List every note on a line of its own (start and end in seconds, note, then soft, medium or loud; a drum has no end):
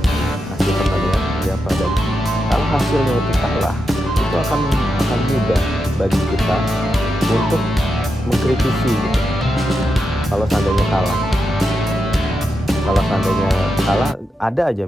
0.04 0.30 D1 medium
0.04 0.33 D2 medium
0.04 0.33 D3 medium
0.04 kick loud
0.04 open hi-hat medium
0.59 1.11 G1 medium
0.59 1.15 G2 medium
0.59 1.15 G3 loud
0.59 snare loud
0.59 open hi-hat medium
0.74 snare soft
0.86 kick medium
1.13 1.40 D1 medium
1.13 1.42 D2 medium
1.13 1.42 D3 loud
1.13 kick medium
1.13 closed hi-hat medium
1.42 1.68 D1 medium
1.42 1.66 D2 medium
1.42 closed hi-hat medium
1.69 1.95 D1 medium
1.69 1.93 D2 medium
1.69 1.84 D5 medium
1.69 snare medium
1.69 closed hi-hat medium
1.84 1.99 C5 medium
1.97 2.49 A1 medium
1.97 2.52 A2 medium
1.97 2.52 A3 medium
1.97 2.11 A4 medium
1.97 kick medium
1.97 closed hi-hat soft
2.12 2.25 D5 medium
2.25 2.39 C5 medium
2.25 closed hi-hat medium
2.42 2.53 A4 medium
2.51 2.78 G1 medium
2.51 2.79 G2 medium
2.51 2.80 G3 loud
2.51 2.80 A4 medium
2.51 kick medium
2.51 closed hi-hat medium
2.79 3.32 A1 medium
2.79 3.34 A2 medium
2.79 3.35 A3 loud
2.79 snare medium
2.79 closed hi-hat medium
3.07 closed hi-hat medium
3.33 3.60 D1 medium
3.33 3.60 D2 medium
3.33 3.62 D3 loud
3.33 kick medium
3.33 closed hi-hat medium
3.61 3.88 D1 medium
3.61 3.84 D2 medium
3.61 closed hi-hat medium
3.88 4.16 D1 medium
3.88 4.12 D2 medium
3.88 snare loud
3.88 closed hi-hat medium
3.94 4.06 D5 medium
4.06 4.22 C5 medium
4.16 4.69 A1 medium
4.16 4.73 A2 medium
4.16 4.73 A3 medium
4.16 kick medium
4.16 closed hi-hat medium
4.22 4.34 A4 medium
4.36 4.50 D5 medium
4.44 closed hi-hat medium
4.50 4.62 C5 medium
4.65 4.76 A4 medium
4.72 4.98 G1 medium
4.72 5.00 G2 medium
4.72 kick medium
4.72 closed hi-hat medium
4.76 5.01 G3 loud
4.76 5.02 D5 medium
4.99 5.52 A1 medium
4.99 5.55 A2 medium
4.99 5.56 A3 loud
4.99 snare loud
4.99 closed hi-hat medium
5.29 closed hi-hat medium
5.56 5.82 D1 medium
5.56 5.83 D2 loud
5.56 5.84 D3 loud
5.56 kick medium
5.56 closed hi-hat medium
5.84 6.10 D1 medium
5.84 6.07 D2 medium
5.84 closed hi-hat medium
6.11 6.37 D1 medium
6.11 6.34 D2 medium
6.11 6.27 D5 medium
6.11 snare loud
6.11 closed hi-hat medium
6.27 6.40 F5 medium
6.38 6.90 A1 medium
6.38 6.93 A2 medium
6.38 6.94 A3 loud
6.38 6.54 D5 medium
6.38 kick medium
6.38 closed hi-hat medium
6.54 6.67 F5 medium
6.67 6.82 D5 medium
6.67 closed hi-hat medium
6.82 6.94 F5 medium
6.94 7.20 G1 medium
6.94 7.21 G2 medium
6.94 7.21 G3 loud
6.94 7.48 D5 medium
6.94 kick medium
6.94 closed hi-hat medium
7.21 7.73 A1 medium
7.21 7.76 A2 medium
7.21 7.76 A3 medium
7.21 snare loud
7.21 closed hi-hat medium
7.50 closed hi-hat medium
7.77 8.02 D1 medium
7.77 8.03 D2 medium
7.77 8.04 D3 loud
7.77 kick medium
7.77 closed hi-hat medium
8.04 8.30 D1 medium
8.04 8.26 D2 medium
8.04 closed hi-hat medium
8.32 8.58 D1 medium
8.32 8.55 D2 medium
8.32 8.47 D5 medium
8.32 snare loud
8.32 closed hi-hat medium
8.47 8.60 F5 medium
8.59 9.10 A1 medium
8.59 9.13 A2 medium
8.59 9.14 A3 medium
8.59 8.73 D5 medium
8.59 kick loud
8.59 closed hi-hat medium
8.73 8.86 F5 medium
8.88 9.03 D5 medium
8.88 closed hi-hat medium
9.03 9.14 F5 medium
9.14 9.39 G1 medium
9.14 9.40 G2 medium
9.14 9.41 G3 loud
9.14 9.67 F5 medium
9.14 kick loud
9.14 closed hi-hat medium
9.41 9.94 C2 medium
9.41 9.95 C3 medium
9.41 9.96 C4 loud
9.41 high tom medium
9.57 snare medium
9.70 snare medium
9.83 floor tom medium
9.96 10.22 D1 medium
9.96 10.23 D2 medium
9.96 10.23 D3 medium
9.96 kick medium
9.96 closed hi-hat medium
10.24 10.50 D1 medium
10.24 10.45 D2 medium
10.24 closed hi-hat medium
10.50 10.77 D1 medium
10.50 10.73 D2 medium
10.50 snare medium
10.50 closed hi-hat medium
10.54 10.68 D5 medium
10.68 10.80 C5 medium
10.78 11.29 A1 medium
10.78 11.31 A2 medium
10.78 11.33 A3 medium
10.78 kick loud
10.78 closed hi-hat medium
10.83 10.94 A4 medium
10.98 11.10 D5 medium
11.06 11.21 C5 medium
11.06 closed hi-hat medium
11.23 11.34 A4 medium
11.32 11.58 G1 medium
11.32 11.59 G2 loud
11.32 11.60 G3 loud
11.32 kick loud
11.32 closed hi-hat soft
11.36 11.61 A4 medium
11.60 12.12 A1 medium
11.60 12.14 A2 medium
11.60 12.15 A3 medium
11.60 snare medium
11.60 closed hi-hat medium
11.87 closed hi-hat medium
12.13 12.40 D1 medium
12.13 12.41 D2 medium
12.13 12.41 D3 loud
12.13 kick medium
12.13 closed hi-hat medium
12.41 12.67 D1 medium
12.41 12.64 D2 medium
12.41 closed hi-hat medium
12.68 12.95 D1 medium
12.68 12.91 D2 medium
12.68 snare loud
12.68 closed hi-hat medium
12.72 12.84 D5 medium
12.86 12.99 C5 medium
12.96 13.47 A1 medium
12.96 13.50 A2 medium
12.96 13.51 A3 medium
12.96 13.11 A4 medium
12.96 kick medium
12.96 closed hi-hat medium
13.13 13.26 D5 medium
13.23 13.38 C5 medium
13.23 closed hi-hat medium
13.42 13.53 A4 medium
13.50 13.76 G1 medium
13.50 13.78 G2 medium
13.50 13.79 G3 loud
13.50 13.79 D5 loud
13.50 kick loud
13.50 closed hi-hat medium
13.77 14.14 A1 loud
13.77 14.14 A2 medium
13.77 14.14 A3 loud
13.77 snare loud
13.77 closed hi-hat medium
14.06 closed hi-hat medium